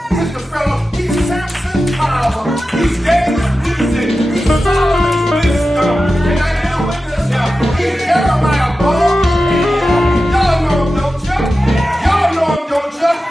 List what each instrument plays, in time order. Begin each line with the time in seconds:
0.11 upright bass F1, hollow-body jazz guitar F3 A3 E4 G4, kick, open hi-hat
0.38 closed hi-hat
0.55 open hi-hat
0.66 upright bass A1, kick, open hi-hat
0.92 upright bass B1, cross-stick, closed hi-hat
1.08 hollow-body jazz guitar G3 D4 F4, open hi-hat
1.19 upright bass A#1, hollow-body jazz guitar G3 D4 F4, kick, open hi-hat
1.47 closed hi-hat
1.63 upright bass F2, open hi-hat
1.74 upright bass F1, hollow-body jazz guitar G3 D4 F4, kick, open hi-hat
2.01 cross-stick, closed hi-hat
2.29 upright bass D#2, kick, open hi-hat
2.45 hollow-body jazz guitar D#3 A#3 C#4 G4
2.57 closed hi-hat
2.72 upright bass C#2, hollow-body jazz guitar D#3 A#3 C#4 G4, open hi-hat
2.83 upright bass A#1, kick, open hi-hat
3.11 cross-stick, closed hi-hat
3.27 hollow-body jazz guitar A#3 D4 E4, muted upright bass stroke
3.38 upright bass C2, kick, open hi-hat
3.64 upright bass B1, closed hi-hat
3.80 hollow-body jazz guitar A#3 D4 E4
3.92 upright bass G1, kick, open hi-hat
4.08 snare
4.17 hollow-body jazz guitar A#3 D4 E4, snare
4.35 snare
4.45 upright bass F1, hollow-body jazz guitar D#3 A3 C4, alto saxophone D#4, kick, crash
4.65 alto saxophone G4
4.73 closed hi-hat
4.89 open hi-hat
4.93 alto saxophone F4
5.00 upright bass A1, kick, open hi-hat
5.26 cross-stick, closed hi-hat
5.31 alto saxophone D#4
5.43 hollow-body jazz guitar F3 G#3 D4, kick, ride
5.48 alto saxophone D4
5.55 upright bass A#1
5.82 hollow-body jazz guitar F3 G#3 D4, closed hi-hat
5.98 upright bass F2
6.09 upright bass F1, kick, open hi-hat
6.24 hollow-body jazz guitar F3 G#3 D4
6.36 cross-stick, closed hi-hat
6.53 open hi-hat
6.63 upright bass F1, kick, open hi-hat
6.78 hollow-body jazz guitar D#3 A3 C4
6.91 closed hi-hat
7.08 open hi-hat
7.18 upright bass C2, kick, open hi-hat
7.46 cross-stick, closed hi-hat
7.60 hollow-body jazz guitar D#3 A3 C4, snare, open hi-hat
7.72 upright bass F2, kick, open hi-hat
7.99 closed hi-hat
8.15 hollow-body jazz guitar D#3 A3 C4, open hi-hat
8.25 upright bass C2, kick, open hi-hat
8.41 hollow-body jazz guitar D#3 A3 C4
8.52 cross-stick, closed hi-hat
8.69 upright bass B1
8.79 upright bass A#1, hollow-body jazz guitar F3 G#3 D4, alto saxophone C#4 D4, kick, open hi-hat
8.98 alto saxophone G4
9.07 closed hi-hat
9.23 alto saxophone F4, kick, ride
9.34 upright bass F1
9.50 hollow-body jazz guitar F3 G#3 D4
9.62 alto saxophone G#4, cross-stick, closed hi-hat
9.81 alto saxophone F4
9.88 upright bass A#1, hollow-body jazz guitar F3 G#3 D4, kick, open hi-hat
10.05 kick
10.15 upright bass G#1, snare, closed hi-hat
10.32 kick
10.43 upright bass F1, kick, open hi-hat
10.69 hollow-body jazz guitar F3 G#3 D4, cross-stick, closed hi-hat
10.86 open hi-hat
10.97 upright bass F1, kick, open hi-hat
11.23 upright bass E1, closed hi-hat
11.39 hollow-body jazz guitar D#3 A3 C4
11.51 upright bass C2, kick, open hi-hat
11.66 hollow-body jazz guitar D#3 A3 C4, snare
11.77 upright bass E2, cross-stick, closed hi-hat
11.93 open hi-hat
12.05 upright bass F2, kick, open hi-hat
12.32 closed hi-hat
12.48 hollow-body jazz guitar D#3 A3 C4, open hi-hat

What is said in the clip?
Sister Fellow. He's Samson's power. He's David's music. He's Solomon's wisdom. Can I get a witness here? He's Jeremiah bomb in India. Y'all know him, don't you? Y'all know him, don't you?